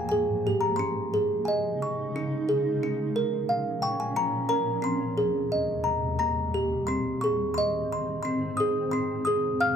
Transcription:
Already playing: G#2 F3 A#3 G#4 F5
0.09 G#4 G#5
0.47 G4
0.61 A#5
0.76 C#3 G#3 C#4 D#4 C6
1.14 G#4
1.45 D#5 G#5
1.82 C#6
2.16 C#4
2.49 G#4
2.82 A#2 F3 C#4
3.16 A#4
3.49 F5
3.82 G5 C#6
4.00 G#5
4.16 C#4 A#5
4.49 A#4 A#5
4.82 D#2 C4 C6
5.18 G#4
5.52 D#5
5.84 A#5
6.19 A#3 A#5
6.54 G4
6.87 G#2 D#3 C4 C6
7.21 G#4 C#6
7.54 D#5 C6
7.92 C6
8.23 C4 C6
8.57 G#4 D#6
8.91 F2 C3 G#3 C4 C6
9.25 G#4 D#6
9.60 F5 F6

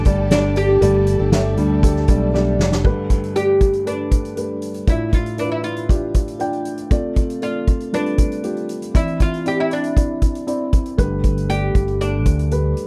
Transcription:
Already playing: G2 D3 A3 D4 G4 A4 D5 A5
0.05 G1 G3 A3 D4 G4 A4 D5, kick, closed hi-hat
0.30 G3 A3 D4 G4 A4 D5, snare, closed hi-hat
0.56 G4, closed hi-hat
0.68 D4 G4 A4
0.81 G1 G2 D3 G3 A3 D4 G4 A4 D5, closed hi-hat
1.07 closed hi-hat
1.19 G1 D4 G4 A4
1.32 A3 G4 E5, snare, closed hi-hat
1.57 D2 G3 D4 G4 A4, closed hi-hat
1.83 A3 G4 A4, kick, closed hi-hat
1.96 snare
2.08 B1 G3 A3 D4 G4 A4 D5, kick, closed hi-hat
2.33 G3 A3 D4 G4 A4 D5, snare
2.59 F1, snare
2.71 D4 G4 A4, snare
2.84 G2 D3 A3 G4 B4, kick, crash
3.10 kick, closed hi-hat
3.24 closed hi-hat
3.35 A3 G4 D5, closed hi-hat
3.61 kick, closed hi-hat
3.73 closed hi-hat
3.86 A3 D4 G4 B4, closed hi-hat
4.11 kick, closed hi-hat
4.25 closed hi-hat
4.36 A3 G4 B4, closed hi-hat
4.62 closed hi-hat
4.74 closed hi-hat
4.87 A2 D4 E4 F4 E5, kick, closed hi-hat
5.13 F4, kick, closed hi-hat
5.26 closed hi-hat
5.38 D4 E4 B4, closed hi-hat
5.45 F4
5.52 E4
5.64 F4, closed hi-hat
5.77 closed hi-hat
5.89 D4 F4 G4, kick, closed hi-hat
6.14 kick, closed hi-hat
6.28 closed hi-hat
6.40 D4 F4 G5, closed hi-hat
6.53 closed hi-hat
6.65 closed hi-hat
6.78 closed hi-hat
6.91 C3 A3 F4 D5, kick, closed hi-hat
7.16 kick, closed hi-hat
7.30 closed hi-hat
7.42 A3 F4 D5, closed hi-hat
7.67 kick, closed hi-hat
7.80 closed hi-hat
7.93 G3 D4 F4 B4, closed hi-hat
7.99 A3
8.06 closed hi-hat
8.18 kick, closed hi-hat
8.32 closed hi-hat
8.43 A3 F4 G4, closed hi-hat
8.57 closed hi-hat
8.69 closed hi-hat
8.82 closed hi-hat
8.94 E3 C4 E4 D5, kick, closed hi-hat
9.08 closed hi-hat
9.20 F4, kick, closed hi-hat
9.34 closed hi-hat
9.45 C4 E4 G4 D5, closed hi-hat
9.60 E4
9.71 D4, closed hi-hat
9.84 closed hi-hat
9.96 C4 E4 D5, kick, closed hi-hat
10.22 kick, closed hi-hat
10.35 closed hi-hat
10.47 C4 E4 D5, closed hi-hat
10.73 kick, closed hi-hat
10.86 closed hi-hat
10.98 G1 G2 D3 A3 G4 B4, kick, closed hi-hat
11.24 kick, closed hi-hat
11.38 closed hi-hat
11.49 A3 G4 D5, closed hi-hat
11.75 G1, kick, closed hi-hat
11.88 closed hi-hat
12.00 A3 D4 G4 D5, closed hi-hat
12.26 D2, kick, closed hi-hat
12.39 closed hi-hat
12.51 A3 G4 B4, closed hi-hat
12.77 closed hi-hat

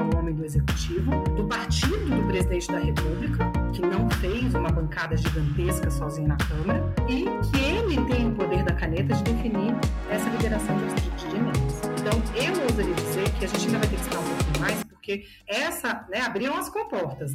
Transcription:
Already playing: G#3 B3 A#4
0.12 D#2, kick
0.55 C#2
0.69 kick, clap
0.97 D#2
1.11 F#3 D#4 A#4
1.26 D#3, kick
1.69 D#2
1.83 D#2, kick, clap
2.11 A#1 F3 D4 A#4
2.40 A#1, kick
2.68 F3 D4 A#4
2.83 D2
2.97 A#1 F3 D4 A#4, kick, clap
3.26 A#1
3.40 F3 D4 A#4
3.54 A#2 F3 D4 A#4, kick
3.83 F3 D4 F4
3.98 A#1
4.12 C#2, kick, clap
4.40 B1
4.54 F3 D4 A#4
4.69 C#2, kick
5.12 A#1
5.26 kick, clap
5.55 C#2
5.68 F3 D#4 C#5
5.83 C#3, kick
6.26 C#2
6.40 kick, clap
6.69 F#1 F3 D#4 C#5
6.97 G#1 G#3 B3 A#4, kick
7.26 G#3 B3 A#4
7.40 G#1
7.54 D#2 G#3 B3 A#4, kick, clap
7.83 C#2
7.97 G#3 B3 A#4
8.11 C#3 F3 C#4 G#4, kick, high tom
8.26 high tom
8.39 F3 C#4 G#4, mid tom
8.54 C#2, mid tom
8.69 kick, mid tom
8.83 C#2, mid tom
8.97 C#3, floor tom
9.11 F3 C#4 G#4, floor tom
9.25 D#3 A#3 C#4 F#4, kick, snare, riser
9.40 F#3
9.54 D#3 A#3 C#4 D#4
9.69 C#4
9.83 D#4, kick, snare
10.12 F#3
10.40 D#3 C#4 F#4, kick, snare
10.55 D#4
10.68 D#3 C#4 F#4
10.97 A#3, kick, snare
11.12 C#4
11.26 D#4
11.40 D#3
11.54 G#2 D#3 G#3 B3 G#4, kick, snare, closed hi-hat, shaker
11.69 D#3, shaker
11.83 D#3 G#3 B3 G#4, closed hi-hat, shaker
11.97 B3, shaker
12.11 D#4, kick, snare, closed hi-hat, shaker
12.26 shaker
12.40 D#3, closed hi-hat, shaker
12.54 shaker
12.68 D#3 B3 G#4, kick, snare, closed hi-hat, shaker
12.83 D#4, shaker
12.97 G#2 D#3 B3 G#4, snare, closed hi-hat, shaker
13.12 shaker
13.26 G#3, kick, snare, closed hi-hat, shaker
13.40 B3, shaker
13.54 F3 C#4 F4 G#4, snare, closed hi-hat, shaker
13.69 C#3, shaker
13.83 C#3, kick, snare, closed hi-hat, shaker
13.97 F3, shaker
14.11 F3 G#3 C#4 A#4, snare, open hi-hat, shaker
14.26 C#4, shaker
14.40 F4, kick, snare, closed hi-hat, shaker
14.54 snare, shaker
14.69 F3, snare, open hi-hat, shaker

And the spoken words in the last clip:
é um homem do executivo, do partido do presidente da República, que não fez uma bancada gigantesca sozinho na Câmara, e que ele tem o poder da caneta de definir essa liberação de, de, de emendas. Então, eu ousaria dizer que a gente ainda vai ter que esperar um pouquinho mais, porque essa, né, abriram as comportas.